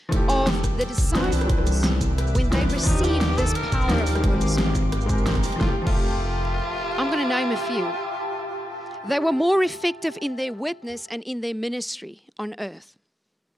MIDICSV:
0, 0, Header, 1, 6, 480
1, 0, Start_track
1, 0, Tempo, 342857
1, 174, Time_signature, 4, 2, 24, 8
1, 15603, End_track
2, 0, Start_track
2, 0, Title_t, "Ambient pad"
2, 0, Program_c, 0, 92
2, 170, Note_on_c, 0, 69, 79
2, 172, Note_on_c, 0, 79, 72
2, 173, Note_on_c, 0, 88, 87
2, 1835, Note_off_c, 0, 69, 0
2, 1836, Note_off_c, 0, 79, 0
2, 1836, Note_off_c, 0, 88, 0
2, 1852, Note_on_c, 0, 71, 80
2, 1852, Note_on_c, 0, 76, 75
2, 1852, Note_on_c, 0, 86, 86
2, 3991, Note_off_c, 0, 71, 0
2, 3991, Note_off_c, 0, 76, 0
2, 4013, Note_on_c, 0, 67, 80
2, 4015, Note_on_c, 0, 77, 73
2, 5892, Note_off_c, 0, 86, 0
2, 5914, Note_off_c, 0, 67, 0
2, 5915, Note_off_c, 0, 77, 0
2, 5936, Note_on_c, 0, 70, 81
2, 5936, Note_on_c, 0, 79, 72
2, 5938, Note_on_c, 0, 84, 88
2, 7835, Note_off_c, 0, 70, 0
2, 7835, Note_off_c, 0, 79, 0
2, 7836, Note_off_c, 0, 84, 0
2, 7855, Note_on_c, 0, 67, 83
2, 7857, Note_on_c, 0, 76, 75
2, 7857, Note_on_c, 0, 81, 91
2, 12758, Note_off_c, 0, 67, 0
2, 12759, Note_off_c, 0, 76, 0
2, 12759, Note_off_c, 0, 81, 0
2, 15603, End_track
3, 0, Start_track
3, 0, Title_t, "Tenor saxophone"
3, 0, Program_c, 1, 66
3, 4014, Note_on_c, 1, 63, 93
3, 4255, Note_on_c, 1, 67, 103
3, 4276, Note_off_c, 1, 63, 0
3, 4735, Note_on_c, 1, 69, 107
3, 4756, Note_off_c, 1, 67, 0
3, 4972, Note_on_c, 1, 70, 112
3, 4993, Note_off_c, 1, 69, 0
3, 5932, Note_off_c, 1, 70, 0
3, 7852, Note_on_c, 1, 65, 85
3, 7989, Note_off_c, 1, 65, 0
3, 8213, Note_on_c, 1, 65, 102
3, 12756, Note_off_c, 1, 65, 0
3, 15603, End_track
4, 0, Start_track
4, 0, Title_t, "Felt piano"
4, 0, Program_c, 2, 0
4, 122, Note_on_c, 2, 53, 93
4, 154, Note_on_c, 2, 57, 90
4, 187, Note_on_c, 2, 64, 90
4, 221, Note_on_c, 2, 67, 105
4, 425, Control_c, 2, 64, 127
4, 1560, Note_off_c, 2, 53, 0
4, 1576, Note_off_c, 2, 57, 0
4, 1588, Note_on_c, 2, 52, 94
4, 1592, Note_off_c, 2, 64, 0
4, 1604, Note_on_c, 2, 60, 83
4, 1609, Note_off_c, 2, 67, 0
4, 1620, Note_on_c, 2, 62, 86
4, 1635, Note_on_c, 2, 71, 106
4, 1874, Control_c, 2, 64, 0
4, 2022, Note_off_c, 2, 52, 0
4, 2043, Note_on_c, 2, 52, 82
4, 2055, Note_off_c, 2, 60, 0
4, 2068, Note_off_c, 2, 62, 0
4, 2076, Note_off_c, 2, 71, 0
4, 2076, Note_on_c, 2, 60, 73
4, 2109, Note_on_c, 2, 62, 73
4, 2119, Control_c, 2, 64, 127
4, 2142, Note_on_c, 2, 71, 90
4, 3480, Note_off_c, 2, 52, 0
4, 3496, Note_off_c, 2, 60, 0
4, 3511, Note_on_c, 2, 52, 75
4, 3513, Note_off_c, 2, 62, 0
4, 3527, Note_on_c, 2, 60, 71
4, 3529, Note_off_c, 2, 71, 0
4, 3543, Note_on_c, 2, 62, 68
4, 3559, Note_on_c, 2, 71, 85
4, 3965, Note_on_c, 2, 53, 97
4, 3974, Note_off_c, 2, 52, 0
4, 3976, Note_off_c, 2, 62, 0
4, 3982, Note_off_c, 2, 60, 0
4, 3997, Note_on_c, 2, 62, 92
4, 3998, Note_off_c, 2, 71, 0
4, 4030, Note_on_c, 2, 63, 93
4, 4033, Control_c, 2, 64, 0
4, 4062, Note_on_c, 2, 67, 104
4, 4266, Control_c, 2, 64, 127
4, 5401, Note_off_c, 2, 53, 0
4, 5417, Note_off_c, 2, 62, 0
4, 5427, Note_on_c, 2, 53, 97
4, 5433, Note_off_c, 2, 63, 0
4, 5444, Note_on_c, 2, 62, 89
4, 5450, Note_off_c, 2, 67, 0
4, 5460, Note_on_c, 2, 63, 86
4, 5477, Note_on_c, 2, 67, 109
4, 5885, Note_on_c, 2, 56, 83
4, 5892, Note_off_c, 2, 53, 0
4, 5900, Note_off_c, 2, 62, 0
4, 5908, Note_off_c, 2, 63, 0
4, 5917, Note_off_c, 2, 67, 0
4, 5917, Note_on_c, 2, 60, 76
4, 5950, Note_on_c, 2, 67, 76
4, 5952, Control_c, 2, 64, 0
4, 5983, Note_on_c, 2, 70, 88
4, 6155, Control_c, 2, 64, 127
4, 7062, Note_off_c, 2, 56, 0
4, 7083, Note_on_c, 2, 56, 89
4, 7095, Note_off_c, 2, 60, 0
4, 7116, Note_on_c, 2, 60, 82
4, 7118, Note_off_c, 2, 67, 0
4, 7134, Note_off_c, 2, 70, 0
4, 7148, Note_on_c, 2, 67, 85
4, 7181, Note_on_c, 2, 70, 96
4, 7779, Note_on_c, 2, 53, 84
4, 7800, Note_off_c, 2, 56, 0
4, 7816, Note_off_c, 2, 60, 0
4, 7828, Note_on_c, 2, 57, 77
4, 7832, Note_off_c, 2, 67, 0
4, 7849, Note_off_c, 2, 70, 0
4, 7872, Control_c, 2, 64, 0
4, 7877, Note_on_c, 2, 64, 79
4, 7926, Note_on_c, 2, 67, 95
4, 7949, Note_off_c, 2, 53, 0
4, 7976, Note_off_c, 2, 57, 0
4, 8002, Note_off_c, 2, 64, 0
4, 8028, Note_off_c, 2, 67, 0
4, 8142, Note_on_c, 2, 53, 89
4, 8149, Control_c, 2, 64, 127
4, 8191, Note_on_c, 2, 57, 81
4, 8240, Note_on_c, 2, 76, 78
4, 8289, Note_on_c, 2, 67, 94
4, 13429, Note_off_c, 2, 53, 0
4, 13478, Note_off_c, 2, 57, 0
4, 13527, Note_off_c, 2, 76, 0
4, 13575, Note_off_c, 2, 67, 0
4, 15208, Control_c, 2, 64, 0
4, 15603, End_track
5, 0, Start_track
5, 0, Title_t, "Detuned saw bass"
5, 0, Program_c, 3, 39
5, 172, Note_on_c, 3, 29, 104
5, 1114, Note_off_c, 3, 29, 0
5, 1373, Note_on_c, 3, 36, 82
5, 1590, Note_off_c, 3, 36, 0
5, 1613, Note_on_c, 3, 29, 83
5, 1830, Note_off_c, 3, 29, 0
5, 1854, Note_on_c, 3, 36, 82
5, 2070, Note_off_c, 3, 36, 0
5, 2093, Note_on_c, 3, 36, 104
5, 2794, Note_off_c, 3, 36, 0
5, 2815, Note_on_c, 3, 36, 103
5, 3755, Note_off_c, 3, 36, 0
5, 4014, Note_on_c, 3, 39, 100
5, 4955, Note_off_c, 3, 39, 0
5, 5213, Note_on_c, 3, 34, 89
5, 5430, Note_off_c, 3, 34, 0
5, 5452, Note_on_c, 3, 39, 83
5, 5669, Note_off_c, 3, 39, 0
5, 5692, Note_on_c, 3, 39, 88
5, 5909, Note_off_c, 3, 39, 0
5, 5932, Note_on_c, 3, 32, 102
5, 6634, Note_off_c, 3, 32, 0
5, 6653, Note_on_c, 3, 32, 104
5, 7594, Note_off_c, 3, 32, 0
5, 7853, Note_on_c, 3, 29, 102
5, 7989, Note_off_c, 3, 29, 0
5, 8215, Note_on_c, 3, 29, 95
5, 9237, Note_off_c, 3, 29, 0
5, 15603, End_track
6, 0, Start_track
6, 0, Title_t, "Drums"
6, 172, Note_on_c, 9, 36, 122
6, 173, Note_on_c, 9, 42, 97
6, 312, Note_off_c, 9, 36, 0
6, 313, Note_off_c, 9, 42, 0
6, 414, Note_on_c, 9, 42, 68
6, 414, Note_on_c, 9, 82, 60
6, 554, Note_off_c, 9, 42, 0
6, 554, Note_off_c, 9, 82, 0
6, 654, Note_on_c, 9, 38, 119
6, 654, Note_on_c, 9, 42, 94
6, 794, Note_off_c, 9, 38, 0
6, 794, Note_off_c, 9, 42, 0
6, 893, Note_on_c, 9, 36, 66
6, 895, Note_on_c, 9, 37, 51
6, 895, Note_on_c, 9, 42, 72
6, 895, Note_on_c, 9, 82, 61
6, 1033, Note_off_c, 9, 36, 0
6, 1035, Note_off_c, 9, 37, 0
6, 1035, Note_off_c, 9, 42, 0
6, 1035, Note_off_c, 9, 82, 0
6, 1134, Note_on_c, 9, 42, 94
6, 1274, Note_off_c, 9, 42, 0
6, 1373, Note_on_c, 9, 36, 108
6, 1376, Note_on_c, 9, 42, 69
6, 1376, Note_on_c, 9, 82, 59
6, 1498, Note_off_c, 9, 82, 0
6, 1498, Note_on_c, 9, 82, 28
6, 1513, Note_off_c, 9, 36, 0
6, 1516, Note_off_c, 9, 42, 0
6, 1615, Note_on_c, 9, 38, 118
6, 1615, Note_on_c, 9, 42, 92
6, 1638, Note_off_c, 9, 82, 0
6, 1737, Note_off_c, 9, 42, 0
6, 1737, Note_on_c, 9, 42, 38
6, 1755, Note_off_c, 9, 38, 0
6, 1854, Note_on_c, 9, 46, 75
6, 1854, Note_on_c, 9, 82, 61
6, 1877, Note_off_c, 9, 42, 0
6, 1977, Note_on_c, 9, 37, 59
6, 1977, Note_on_c, 9, 42, 39
6, 1994, Note_off_c, 9, 46, 0
6, 1994, Note_off_c, 9, 82, 0
6, 2093, Note_off_c, 9, 42, 0
6, 2093, Note_on_c, 9, 42, 94
6, 2094, Note_on_c, 9, 36, 127
6, 2117, Note_off_c, 9, 37, 0
6, 2217, Note_on_c, 9, 37, 58
6, 2233, Note_off_c, 9, 42, 0
6, 2234, Note_off_c, 9, 36, 0
6, 2333, Note_on_c, 9, 42, 68
6, 2333, Note_on_c, 9, 82, 57
6, 2357, Note_off_c, 9, 37, 0
6, 2473, Note_off_c, 9, 42, 0
6, 2473, Note_off_c, 9, 82, 0
6, 2573, Note_on_c, 9, 38, 125
6, 2573, Note_on_c, 9, 42, 93
6, 2713, Note_off_c, 9, 38, 0
6, 2713, Note_off_c, 9, 42, 0
6, 2814, Note_on_c, 9, 36, 67
6, 2817, Note_on_c, 9, 42, 69
6, 2817, Note_on_c, 9, 82, 60
6, 2954, Note_off_c, 9, 36, 0
6, 2957, Note_off_c, 9, 42, 0
6, 2957, Note_off_c, 9, 82, 0
6, 3057, Note_on_c, 9, 37, 57
6, 3057, Note_on_c, 9, 42, 91
6, 3180, Note_on_c, 9, 82, 27
6, 3197, Note_off_c, 9, 37, 0
6, 3197, Note_off_c, 9, 42, 0
6, 3294, Note_on_c, 9, 36, 111
6, 3296, Note_off_c, 9, 82, 0
6, 3296, Note_on_c, 9, 42, 67
6, 3296, Note_on_c, 9, 82, 56
6, 3420, Note_off_c, 9, 82, 0
6, 3420, Note_on_c, 9, 82, 28
6, 3434, Note_off_c, 9, 36, 0
6, 3436, Note_off_c, 9, 42, 0
6, 3536, Note_on_c, 9, 38, 122
6, 3536, Note_on_c, 9, 42, 94
6, 3560, Note_off_c, 9, 82, 0
6, 3657, Note_on_c, 9, 36, 65
6, 3659, Note_off_c, 9, 42, 0
6, 3659, Note_on_c, 9, 37, 37
6, 3659, Note_on_c, 9, 42, 39
6, 3676, Note_off_c, 9, 38, 0
6, 3775, Note_on_c, 9, 46, 80
6, 3775, Note_on_c, 9, 82, 58
6, 3797, Note_off_c, 9, 36, 0
6, 3799, Note_off_c, 9, 37, 0
6, 3799, Note_off_c, 9, 42, 0
6, 3896, Note_on_c, 9, 42, 39
6, 3915, Note_off_c, 9, 46, 0
6, 3915, Note_off_c, 9, 82, 0
6, 4014, Note_off_c, 9, 42, 0
6, 4014, Note_on_c, 9, 36, 127
6, 4014, Note_on_c, 9, 42, 94
6, 4154, Note_off_c, 9, 36, 0
6, 4154, Note_off_c, 9, 42, 0
6, 4254, Note_on_c, 9, 42, 64
6, 4254, Note_on_c, 9, 82, 56
6, 4394, Note_off_c, 9, 42, 0
6, 4394, Note_off_c, 9, 82, 0
6, 4495, Note_on_c, 9, 38, 123
6, 4495, Note_on_c, 9, 42, 89
6, 4635, Note_off_c, 9, 38, 0
6, 4635, Note_off_c, 9, 42, 0
6, 4734, Note_on_c, 9, 36, 67
6, 4734, Note_on_c, 9, 37, 50
6, 4734, Note_on_c, 9, 42, 66
6, 4734, Note_on_c, 9, 82, 58
6, 4874, Note_off_c, 9, 36, 0
6, 4874, Note_off_c, 9, 37, 0
6, 4874, Note_off_c, 9, 42, 0
6, 4874, Note_off_c, 9, 82, 0
6, 4974, Note_on_c, 9, 42, 87
6, 5114, Note_off_c, 9, 42, 0
6, 5213, Note_on_c, 9, 36, 112
6, 5213, Note_on_c, 9, 42, 64
6, 5213, Note_on_c, 9, 82, 57
6, 5336, Note_off_c, 9, 82, 0
6, 5336, Note_on_c, 9, 82, 26
6, 5353, Note_off_c, 9, 36, 0
6, 5353, Note_off_c, 9, 42, 0
6, 5452, Note_on_c, 9, 38, 126
6, 5452, Note_on_c, 9, 42, 92
6, 5476, Note_off_c, 9, 82, 0
6, 5576, Note_off_c, 9, 42, 0
6, 5576, Note_on_c, 9, 42, 36
6, 5592, Note_off_c, 9, 38, 0
6, 5694, Note_on_c, 9, 46, 83
6, 5694, Note_on_c, 9, 82, 60
6, 5716, Note_off_c, 9, 42, 0
6, 5817, Note_on_c, 9, 37, 58
6, 5817, Note_on_c, 9, 42, 36
6, 5834, Note_off_c, 9, 46, 0
6, 5834, Note_off_c, 9, 82, 0
6, 5933, Note_off_c, 9, 42, 0
6, 5933, Note_on_c, 9, 36, 127
6, 5933, Note_on_c, 9, 42, 93
6, 5957, Note_off_c, 9, 37, 0
6, 6058, Note_on_c, 9, 37, 54
6, 6073, Note_off_c, 9, 36, 0
6, 6073, Note_off_c, 9, 42, 0
6, 6175, Note_on_c, 9, 42, 66
6, 6175, Note_on_c, 9, 82, 59
6, 6198, Note_off_c, 9, 37, 0
6, 6315, Note_off_c, 9, 42, 0
6, 6315, Note_off_c, 9, 82, 0
6, 6415, Note_on_c, 9, 38, 119
6, 6415, Note_on_c, 9, 42, 88
6, 6555, Note_off_c, 9, 38, 0
6, 6555, Note_off_c, 9, 42, 0
6, 6653, Note_on_c, 9, 36, 69
6, 6653, Note_on_c, 9, 42, 64
6, 6653, Note_on_c, 9, 82, 59
6, 6793, Note_off_c, 9, 36, 0
6, 6793, Note_off_c, 9, 42, 0
6, 6793, Note_off_c, 9, 82, 0
6, 6893, Note_on_c, 9, 37, 53
6, 6893, Note_on_c, 9, 42, 88
6, 7016, Note_on_c, 9, 82, 26
6, 7033, Note_off_c, 9, 37, 0
6, 7033, Note_off_c, 9, 42, 0
6, 7132, Note_off_c, 9, 82, 0
6, 7132, Note_on_c, 9, 42, 63
6, 7132, Note_on_c, 9, 82, 57
6, 7133, Note_on_c, 9, 36, 109
6, 7255, Note_off_c, 9, 82, 0
6, 7255, Note_on_c, 9, 82, 27
6, 7272, Note_off_c, 9, 42, 0
6, 7273, Note_off_c, 9, 36, 0
6, 7371, Note_on_c, 9, 38, 123
6, 7371, Note_on_c, 9, 42, 87
6, 7395, Note_off_c, 9, 82, 0
6, 7494, Note_off_c, 9, 42, 0
6, 7494, Note_on_c, 9, 37, 36
6, 7494, Note_on_c, 9, 42, 35
6, 7496, Note_on_c, 9, 36, 65
6, 7511, Note_off_c, 9, 38, 0
6, 7610, Note_on_c, 9, 46, 83
6, 7610, Note_on_c, 9, 82, 58
6, 7634, Note_off_c, 9, 37, 0
6, 7634, Note_off_c, 9, 42, 0
6, 7636, Note_off_c, 9, 36, 0
6, 7733, Note_on_c, 9, 42, 36
6, 7750, Note_off_c, 9, 46, 0
6, 7750, Note_off_c, 9, 82, 0
6, 7850, Note_on_c, 9, 38, 86
6, 7852, Note_on_c, 9, 36, 119
6, 7873, Note_off_c, 9, 42, 0
6, 7990, Note_off_c, 9, 38, 0
6, 7992, Note_off_c, 9, 36, 0
6, 8215, Note_on_c, 9, 36, 117
6, 8215, Note_on_c, 9, 49, 87
6, 8355, Note_off_c, 9, 36, 0
6, 8355, Note_off_c, 9, 49, 0
6, 15603, End_track
0, 0, End_of_file